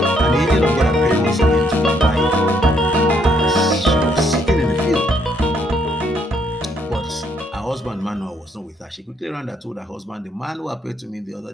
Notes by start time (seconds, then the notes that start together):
Already playing: F#2
0.02 A#4 C#5, bombo rim, short guiro
0.16 D#2 D#4 F#4 A#4 D#5, bombo low, bombo rim, cowbell, long guiro
0.21 low conga
0.33 G#4 B4
0.47 D#2 D#4 F#4 A#4, bombo low, bombo rim, cowbell, short guiro
0.52 high conga
0.63 F4 G#4, bombo rim, short guiro
0.77 D#2 F#4 A#4, bombo low, bombo rim, cowbell
0.82 long guiro
0.93 D#4 F#4 A#4
1.09 F#2 D#4 F#4 A#4, bombo rim, cowbell, high conga, short guiro
1.25 F4 G#4, bombo rim, high conga, short guiro
1.39 D#2 D#4 F#4 A#4, bombo low, bombo rim, cowbell, low conga, long guiro
1.71 D#2 D#4 F#4 A#4, bombo rim, cowbell, high conga, short guiro
1.85 A#4 C#5, bombo rim, short guiro
2.01 D#2 A#4 D#5, bombo low, bombo rim, cowbell, long guiro
2.17 D#4 F#4 A#4 B4
2.32 F#2 D#4 F#4 A#4, bombo rim, cowbell, high conga, short guiro
2.48 bombo rim, high conga, short guiro
2.63 D#2 D#4 F#4 A#4 C#5, bombo low, bombo rim, cowbell, low conga, long guiro
2.78 F#4 A#4
2.93 D#2 D#4 F#4 A#4, bombo rim, cowbell, high conga, short guiro
3.08 F4 G#4, bombo rim, short guiro
3.24 D#2 F#4 A#4, bombo low, bombo rim, cowbell, long guiro
3.39 D#4 F#4 A#4 C#5
3.55 F#2 D#4 F#4 C#5, bombo rim, cowbell, high conga, short guiro
3.70 bombo rim, high conga, high timbale, short guiro
3.85 D#2 D#4 F#4 A#4 C#5 D#5, bombo low, bombo rim, cowbell, high conga, high timbale, long guiro
4.02 low timbale
4.16 D#2 D#4 F#4 G#4, bombo rim, cowbell, low conga, low timbale, short guiro
4.33 bombo rim, low conga, low timbale, short guiro
4.48 D#2 A#4, bombo low, bombo rim, high timbale, long guiro
4.63 D#4 F#4 A#4
4.78 D#4 F#4 A#4, bombo rim, high conga, high timbale, short guiro
4.94 C#5, bombo rim, high timbale, short guiro
5.09 A#1 D#5, bombo low, bombo rim, high timbale, long guiro
5.26 B4
5.39 D#2 D#4 F#4 A#4, bombo low, bombo rim, high conga, high timbale, short guiro
5.54 D#4 F#4 G#4 A#4, bombo rim, high timbale, short guiro
5.69 D#2 A#4, bombo low, bombo rim, high timbale, long guiro
5.85 D#4 F#4 G#4 A#4
6.00 D#4 F#4 A#4, bombo rim, high conga, high timbale, short guiro
6.15 G#4, bombo rim, high conga, high timbale, short guiro
6.31 A#1 A#4, bombo low, bombo rim, high timbale, long guiro
6.61 D#2 D#4 F#4 C#5, bombo rim, high conga, high timbale, low timbale, short guiro
6.76 D#4 F#4 A#4, bombo rim, high timbale, short guiro
6.92 D#2 A#4, bombo low, bombo rim, high timbale, long guiro
7.09 D#4 F#4 C#5
7.23 D#4 F#4 A#4, bombo rim, high conga, high timbale, short guiro
7.38 C#5, bombo rim, high timbale, short guiro
7.53 A#1, bombo low, bombo rim, high timbale, long guiro
7.71 D#5
7.83 D#2 D#4 F#4 A#4 B4, bombo low, bombo rim, high conga, high timbale, short guiro
7.99 D#4 F#4 A#4 C#5, bombo rim, high timbale, short guiro
8.15 D#2 D#5, bombo low, bombo rim, high conga, high timbale, long guiro
8.26 D#4, high conga
8.30 F#4 A#4
8.37 low conga
8.45 D#4 F#4 C#5, bombo rim, high conga, high timbale, short guiro
8.61 bombo rim, high timbale, short guiro
8.66 low conga
8.75 A#1, bombo low, bombo rim, high timbale, long guiro
8.87 low conga
8.92 high timbale
8.97 low conga
9.07 C#2 D#4 F#4 C#5 F#5, bombo low, bombo rim, low conga, high timbale, short guiro
9.21 D#2 D#4 F#4 G#4 D#5, bombo rim, low timbale, short guiro
9.27 low conga